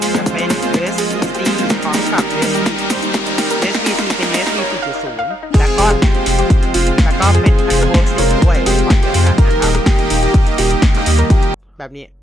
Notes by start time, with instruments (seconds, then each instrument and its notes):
Already playing: analog synth pad F3 G#3 A#3 G#4, riser
0.02 supersaw synth G#3 F4 C5, open hi-hat, shaker
0.15 synth pluck C4, cross-stick, snare, closed hi-hat, shaker
0.26 supersaw synth G#3 F4 C5, synth pluck C4, kick, closed hi-hat, shaker
0.39 synth pluck C4, closed hi-hat, shaker
0.50 supersaw synth G#3 F4 C5, synth pluck C#5, cross-stick, snare, open hi-hat, shaker
0.62 supersaw synth G#3 F4 C5, synth pluck C4, closed hi-hat, shaker
0.74 supersaw synth G#3 F4 C5, synth pluck C5, kick, snare, closed hi-hat, shaker
0.87 synth pluck C4, closed hi-hat, shaker
0.98 supersaw synth G#3 F4 D#5, synth pluck G#4, open hi-hat, shaker
1.11 synth pluck C4, closed hi-hat, shaker
1.22 supersaw synth G#3 F4 C5, synth pluck C4, kick, closed hi-hat, shaker
1.34 synth pluck G4, closed hi-hat, shaker
1.45 supersaw synth G#3 F4 C5, synth pluck C4, snare, open hi-hat, shaker
1.58 supersaw synth G#3 F4 C5, synth pluck C4, closed hi-hat, shaker
1.70 analog synth pad D#3 G3 G4, supersaw synth G3 D#4 A#4, synth pluck A#4, kick, snare, closed hi-hat, shaker
1.82 synth pluck D#4, closed hi-hat, shaker
1.93 supersaw synth G3 D#4 A#4, synth pluck G#4, snare, open hi-hat, shaker
2.06 synth pluck D#4, closed hi-hat, shaker
2.18 supersaw synth G3 D#4 A#4, synth pluck G4, kick, snare, closed hi-hat, shaker
2.30 synth pluck D#4, closed hi-hat, shaker
2.42 supersaw synth G3 D#4 A#4, synth pluck D#4, snare, open hi-hat, shaker
2.54 supersaw synth G3 D#4 A#4, synth pluck G4, closed hi-hat, shaker
2.66 supersaw synth G3 D#4 A#4, synth pluck D#4, kick, snare, closed hi-hat, shaker
2.78 synth pluck D#4, closed hi-hat, shaker
2.90 supersaw synth G3 D#4 C5, snare, open hi-hat, shaker
3.02 synth pluck D#4, closed hi-hat, shaker
3.14 supersaw synth G3 D#4 A#4, synth pluck G4, kick, snare, closed hi-hat, shaker
3.26 synth pluck D#4, closed hi-hat, shaker
3.38 supersaw synth G3 D#4 A#4, synth pluck D#4, snare, open hi-hat, shaker
3.50 supersaw synth G3 D#4 A#4, synth pluck A#4, closed hi-hat, shaker
3.62 supersaw synth G3 D#4 A#4, synth pluck D#4, analog synth pad F4, kick, snare, closed hi-hat, shaker
3.74 synth pluck D#4, snare, closed hi-hat, shaker
3.86 supersaw synth G3 D#4 A#4, snare, open hi-hat, shaker
3.98 synth pluck D#4, snare, closed hi-hat, shaker
4.10 supersaw synth G3 D#4 A#4, synth pluck D#4, kick, snare, closed hi-hat, shaker
4.23 synth pluck D#4, snare, closed hi-hat, shaker
4.34 supersaw synth G3 D#4 A#4, synth pluck D#5, snare, open hi-hat, shaker
4.46 supersaw synth G3 D#4 A#4, synth pluck D#4, snare, closed hi-hat, shaker
4.58 synth pluck C#5
4.71 synth pluck D#4
4.82 synth pluck F5
4.95 synth pluck D#4
5.06 synth pluck D#4
5.19 synth pluck F5
5.30 synth pluck D#4
5.43 synth pluck D#4
5.54 analog synth pad C3 F3 G#3 F4, supersaw synth G#3 F4 C5, violin section G#4, synth pluck G#4, grand piano G#4, kick, closed hi-hat, crash
5.67 synth pluck C4, closed hi-hat
5.78 sub bass F1, supersaw synth G#3 F4 C5, synth pluck G4, open hi-hat
5.91 synth pluck C4, cross-stick, closed hi-hat
6.02 supersaw synth G#3 F4 C5, synth pluck F4, grand piano G4, violin section G4, kick, snare, closed hi-hat
6.15 synth pluck C4, closed hi-hat
6.26 sub bass F1, supersaw synth G#3 F4 C5, synth pluck C4, open hi-hat
6.38 supersaw synth G#3 F4 C5, synth pluck G4, closed hi-hat
6.50 supersaw synth G#3 F4 C5, synth pluck C4, kick, closed hi-hat
6.63 synth pluck C4, closed hi-hat
6.74 sub bass F1, supersaw synth G#3 F4 C5, grand piano F4, violin section F4, open hi-hat
6.87 synth pluck C4, closed hi-hat
6.98 synth pluck F4, kick, snare, closed hi-hat
7.10 supersaw synth G#3 F4 C5, synth pluck C4, closed hi-hat
7.22 sub bass F2, supersaw synth G#3 F4 C5, synth pluck C4, open hi-hat
7.35 synth pluck G#4, closed hi-hat
7.46 supersaw synth G#3 F4 C5, synth pluck C4, violin section G#4, grand piano G#4, kick, closed hi-hat
7.59 synth pluck C4, closed hi-hat
7.70 sub bass F1, supersaw synth G#3 F4 C5, open hi-hat
7.83 synth pluck C4, cross-stick, closed hi-hat
7.94 supersaw synth G#3 F4 C5, synth pluck C4, kick, snare, closed hi-hat
8.07 synth pluck C4, closed hi-hat
8.18 sub bass F1, supersaw synth G#3 F4 C5, violin section A#4, grand piano A#4, synth pluck C#5, open hi-hat
8.31 supersaw synth G#3 F4 C5, synth pluck C4, closed hi-hat
8.42 supersaw synth G#3 F4 C5, synth pluck C5, kick, closed hi-hat
8.55 synth pluck C4, closed hi-hat
8.66 sub bass F1, supersaw synth G#3 F4 C5, violin section G4, grand piano G4, synth pluck G#4, open hi-hat
8.79 synth pluck C4, closed hi-hat
8.90 synth pluck C4, kick, snare, closed hi-hat
9.03 supersaw synth G#3 F4 C5, synth pluck G4, closed hi-hat
9.14 sub bass F2, supersaw synth G#3 F4 C5, synth pluck C4, open hi-hat
9.27 synth pluck C4, closed hi-hat
9.38 supersaw synth D#3 A#3 G4 D#5, analog synth pad D#3 G3 A#3 G4, violin section A#4, grand piano A#4, synth pluck A#4, kick, closed hi-hat
9.51 synth pluck D#4, closed hi-hat
9.62 sub bass D#1, supersaw synth D#3 A#3 G4 D#5, synth pluck G#4, open hi-hat
9.75 synth pluck D#4, cross-stick, closed hi-hat
9.86 supersaw synth D#3 A#3 G4 D#5, violin section G4, synth pluck G4, grand piano G4, kick, snare, closed hi-hat
9.99 synth pluck D#4, closed hi-hat
10.10 sub bass D#1, supersaw synth D#3 A#3 G4 D#5, synth pluck D#4, open hi-hat
10.22 supersaw synth D#3 A#3 G4 D#5, synth pluck G4, closed hi-hat
10.34 supersaw synth D#3 A#3 G4 D#5, synth pluck D#4, kick, closed hi-hat
10.47 synth pluck D#4, closed hi-hat
10.58 sub bass D#1, supersaw synth D#3 A#3 G4 D#5, violin section G4, grand piano G4, open hi-hat
10.71 synth pluck D#4, closed hi-hat
10.82 synth pluck G4, kick, snare, closed hi-hat
10.95 supersaw synth D#3 A#3 G4 D#5, synth pluck D#4, closed hi-hat
11.06 sub bass D#2, supersaw synth D#3 A#3 G4 D#5, synth pluck D#4, open hi-hat
11.19 synth pluck A#4, closed hi-hat
11.30 supersaw synth D#3 A#3 G4 D#5, synth pluck D#4, analog synth pad F4, grand piano G4, violin section G4, kick, closed hi-hat
11.43 synth pluck D#4, closed hi-hat